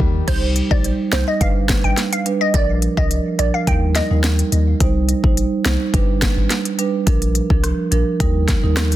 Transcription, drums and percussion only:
0.00 kick loud
0.28 kick loud
0.28 closed hi-hat medium
0.28 crash loud
0.56 closed hi-hat medium
0.71 kick loud
0.84 closed hi-hat medium
1.12 snare loud
1.12 closed hi-hat medium
1.41 kick loud
1.41 closed hi-hat medium
1.69 kick medium
1.69 snare loud
1.69 closed hi-hat medium
1.97 snare medium
1.97 closed hi-hat medium
2.13 closed hi-hat medium
2.26 closed hi-hat medium
2.54 kick loud
2.54 closed hi-hat medium
2.82 closed hi-hat medium
2.97 kick loud
3.11 closed hi-hat medium
3.39 closed hi-hat medium
3.67 kick loud
3.67 closed hi-hat medium
3.95 snare medium
3.95 closed hi-hat medium
4.24 snare loud
4.24 closed hi-hat medium
4.39 closed hi-hat medium
4.52 closed hi-hat medium
4.80 kick loud
4.80 closed hi-hat medium
5.09 closed hi-hat medium
5.24 kick loud
5.37 closed hi-hat medium
5.65 snare loud
5.65 closed hi-hat medium
5.94 kick loud
5.94 closed hi-hat medium
6.22 kick medium
6.22 snare loud
6.22 closed hi-hat medium
6.50 snare medium
6.50 closed hi-hat medium
6.65 closed hi-hat medium
6.79 closed hi-hat medium
7.07 kick loud
7.07 closed hi-hat medium
7.22 closed hi-hat medium
7.35 closed hi-hat medium
7.50 kick loud
7.64 cross-stick medium
7.64 closed hi-hat medium
7.92 closed hi-hat medium
8.20 kick loud
8.20 closed hi-hat medium
8.48 kick medium
8.48 snare medium
8.48 closed hi-hat medium
8.77 cross-stick loud
8.77 snare loud
8.77 closed hi-hat medium
8.92 closed hi-hat medium

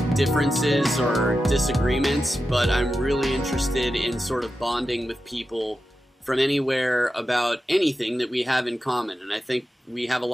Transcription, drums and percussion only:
0.12 mid tom medium
0.26 closed hi-hat medium
0.56 closed hi-hat medium
0.85 snare loud
0.85 closed hi-hat medium
1.15 closed hi-hat medium
1.45 kick medium
1.45 closed hi-hat medium
1.75 kick medium
1.75 closed hi-hat medium
1.75 mid tom medium
2.04 snare loud
2.04 closed hi-hat medium
2.34 closed hi-hat medium
2.49 mid tom medium
2.64 kick loud
2.64 closed hi-hat medium
2.94 closed hi-hat medium
3.23 snare loud
3.23 closed hi-hat medium
3.53 kick medium
3.53 closed hi-hat medium
3.83 closed hi-hat medium
4.12 closed hi-hat medium
4.12 mid tom medium
4.42 snare loud
4.42 closed hi-hat medium
4.72 closed hi-hat medium
4.87 mid tom medium
5.01 closed hi-hat medium
5.31 closed hi-hat medium
5.61 snare loud
5.61 closed hi-hat medium
5.90 closed hi-hat medium
6.20 kick medium
6.20 closed hi-hat medium
6.50 kick medium
6.50 closed hi-hat medium
6.50 mid tom medium
6.79 snare loud
6.79 closed hi-hat medium
7.09 closed hi-hat medium
7.24 mid tom medium

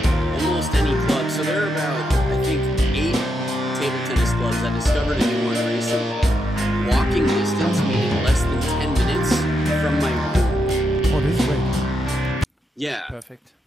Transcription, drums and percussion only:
0.03 kick loud
0.03 closed hi-hat medium
0.39 closed hi-hat medium
0.73 kick medium
0.73 closed hi-hat medium
1.09 snare loud
1.09 closed hi-hat medium
1.43 closed hi-hat medium
1.77 closed hi-hat medium
2.10 kick loud
2.10 closed hi-hat medium
2.44 closed hi-hat medium
2.77 kick medium
2.77 closed hi-hat medium
3.13 snare loud
3.13 closed hi-hat medium
3.48 closed hi-hat medium
3.82 closed hi-hat medium
4.16 kick medium
4.16 closed hi-hat medium
4.52 closed hi-hat medium
4.86 kick medium
4.86 closed hi-hat medium
5.21 snare medium
5.21 closed hi-hat medium
5.55 closed hi-hat medium
5.89 closed hi-hat medium
6.23 kick loud
6.23 closed hi-hat medium
6.58 closed hi-hat medium
6.91 kick medium
6.91 closed hi-hat medium
7.26 snare medium
7.61 high tom medium
7.77 mid tom medium
7.94 mid tom medium
8.11 floor tom medium
8.27 kick loud
8.27 closed hi-hat medium
8.27 high conga medium
8.61 closed hi-hat medium
8.61 low conga medium
8.95 kick medium
8.95 closed hi-hat medium
8.95 high conga medium
9.15 low conga medium
9.31 snare loud
9.31 closed hi-hat medium
9.65 closed hi-hat medium
9.65 high conga medium
9.65 low conga medium
10.00 closed hi-hat medium
10.17 low conga medium
10.34 kick loud
10.34 closed hi-hat medium
10.34 high conga medium
10.69 closed hi-hat medium
10.69 low conga loud
11.04 kick medium
11.04 closed hi-hat medium
11.04 high conga loud
11.23 low conga medium
11.39 snare loud
11.39 closed hi-hat medium
11.73 closed hi-hat medium
11.73 high conga medium
11.73 low conga medium
12.08 closed hi-hat medium
12.25 low conga medium

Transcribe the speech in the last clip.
almost any club. So there are about I think eight table tennis clubs. I discovered a new one recently. Walking distance, meaning less than ten minutes from my room. Oh, this is great. Yeah, Perfect.